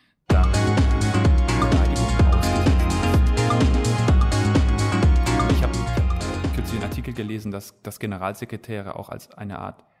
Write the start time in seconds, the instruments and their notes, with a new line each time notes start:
0.30 fingered electric bass G#1, clean electric guitar D#3 G#3 C#4 F#4, violin section G#4 F#5 C#6, kick, closed hi-hat, maracas
0.43 closed hi-hat, high woodblock
0.53 fingered electric bass G#2, clean electric guitar D#3 G#3 C#4 F#4, tine electric piano G#3 C#4 D#4 F#4, open hi-hat, maracas
0.67 fingered electric bass G#2, closed hi-hat, maracas
0.77 fingered electric bass G#1, clean electric guitar D#3 G#3 C#4 F#4, kick, snare, closed hi-hat, maracas
0.90 tine electric piano G#3 C#4 D#4 F#4, closed hi-hat
1.01 fingered electric bass G#2, clean electric guitar D#3 G#3 C#4 F#4, open hi-hat, maracas
1.14 fingered electric bass G#2, tine electric piano F#3 C#4 D#4 F4, clean electric guitar G#3 C#4 F#4, closed hi-hat, maracas
1.24 fingered electric bass D#2, clean electric guitar F#3 A#3 C#4 F4, violin section F5 C#6, kick, closed hi-hat, maracas
1.37 clean electric guitar A#3 C#4 F4, closed hi-hat
1.48 fingered electric bass A#1, clean electric guitar F#3 A#3 C#4 F4, tine electric piano F#3 C#4 D#4 F4, open hi-hat, maracas
1.61 fingered electric bass A#1, high woodblock, maracas
1.72 clean electric guitar F4, kick, snare, closed hi-hat, maracas
1.85 tine electric piano F#3 C#4 D#4 F4, closed hi-hat
1.96 fingered electric bass A#1, open hi-hat, maracas
2.08 fingered electric bass A#1, clean electric guitar A#3 C#4 F4, maracas
2.19 fingered electric bass F2, clean electric guitar D#3 G#3 C4 F4, violin section G#4 D#6, kick, closed hi-hat, maracas
2.33 closed hi-hat, high woodblock
2.42 fingered electric bass F1, clean electric guitar D#3 G#3 C4 F4, tine electric piano G#3 C4 D#4 F4, open hi-hat, maracas
2.55 fingered electric bass F1, closed hi-hat, maracas
2.66 fingered electric bass F2, clean electric guitar D#3 G#3 C4 F4, kick, snare, closed hi-hat, maracas
2.79 tine electric piano G#3 C4 D#4 F4, closed hi-hat
2.89 fingered electric bass F1, clean electric guitar D#3 G#3 C4 F4, open hi-hat, maracas
3.02 fingered electric bass F1, clean electric guitar G#3 C4 F4, tine electric piano A#3 C4 D#4 G#4, closed hi-hat, maracas
3.13 clean electric guitar D#3 G#3 C4 F4, violin section D#5 C6, kick, closed hi-hat, maracas
3.26 clean electric guitar G#3 C4 F4, closed hi-hat
3.36 fingered electric bass A#2, clean electric guitar D#3 G#3 C4 F4, tine electric piano A#3 C4 D#4 G#4, open hi-hat, maracas
3.50 fingered electric bass A#2, high woodblock, maracas
3.60 fingered electric bass A#1, clean electric guitar D#3 G#3 C4 F4, kick, snare, closed hi-hat, maracas
3.74 tine electric piano A#3 C4 D#4 G#4, snare, closed hi-hat
3.84 fingered electric bass A#2, open hi-hat, maracas
3.97 fingered electric bass A#2, clean electric guitar G#3 C4 F4, maracas
4.07 fingered electric bass G#1, clean electric guitar D#3 G#3 C#4 F#4, violin section F#5 C#6, kick, closed hi-hat, maracas
4.21 closed hi-hat, high woodblock
4.31 fingered electric bass G#2, clean electric guitar D#3 G#3 C#4 F#4, tine electric piano G#3 C#4 D#4 F#4, open hi-hat, maracas
4.45 fingered electric bass G#2, closed hi-hat, maracas
4.55 fingered electric bass G#1, clean electric guitar D#3 G#3 C#4 F#4, kick, snare, closed hi-hat, maracas
4.68 tine electric piano G#3 C#4 D#4 F#4, closed hi-hat
4.78 fingered electric bass G#2, clean electric guitar D#3 G#3 C#4 F#4, open hi-hat, maracas
4.91 fingered electric bass G#2, tine electric piano F#3 C#4 D#4 F4, clean electric guitar G#3 C#4 F#4, closed hi-hat, maracas
5.02 fingered electric bass D#2, clean electric guitar F#3 A#3 C#4 F4, violin section F5, kick, closed hi-hat, maracas
5.15 clean electric guitar A#3 C#4 F4, closed hi-hat
5.26 fingered electric bass A#1, clean electric guitar F#3 A#3 C#4 F4, tine electric piano F#3 C#4 D#4 F4, open hi-hat, maracas
5.39 fingered electric bass A#1, high woodblock, maracas
5.49 clean electric guitar F4, kick, snare, closed hi-hat, maracas
5.62 tine electric piano F#3 C#4 D#4 F4, closed hi-hat
5.74 fingered electric bass A#1, open hi-hat, maracas
5.86 fingered electric bass A#1, clean electric guitar A#3 C#4 F4, maracas
5.97 clean electric guitar D#3 G#3 C4 F4, violin section G#4 D#6, kick, closed hi-hat, maracas
6.10 closed hi-hat, high woodblock
6.20 fingered electric bass F1, clean electric guitar D#3 G#3 C4 F4, tine electric piano G#3 C4 D#4 F4, open hi-hat, maracas
6.34 fingered electric bass F1, closed hi-hat, maracas
6.44 fingered electric bass F2, clean electric guitar D#3 G#3 C4 F4, kick, snare, closed hi-hat, maracas
6.57 tine electric piano G#3 C4 D#4 F4, closed hi-hat
6.67 fingered electric bass F1, clean electric guitar D#3 G#3 C4 F4, open hi-hat, maracas
6.81 fingered electric bass F1, clean electric guitar G#3 C4 F4, tine electric piano A#3 C4 D#4 G#4, closed hi-hat, maracas
6.91 clean electric guitar D#3 C4 F4, violin section D#5 C6, kick, closed hi-hat, maracas
7.04 clean electric guitar G#3 C4 F4, closed hi-hat
7.15 fingered electric bass A#2, clean electric guitar D#3 G#3 C4 F4, tine electric piano A#3 C4 D#4 G#4, open hi-hat, maracas
7.28 fingered electric bass A#2, closed hi-hat, high woodblock, maracas
7.38 clean electric guitar D#3 G#3 C4 F4, kick, snare, closed hi-hat, maracas
7.52 tine electric piano A#3 C4 D#4 G#4, snare, closed hi-hat
7.63 fingered electric bass A#2, open hi-hat, maracas
7.75 fingered electric bass A#2, clean electric guitar G#3 C4 F4, maracas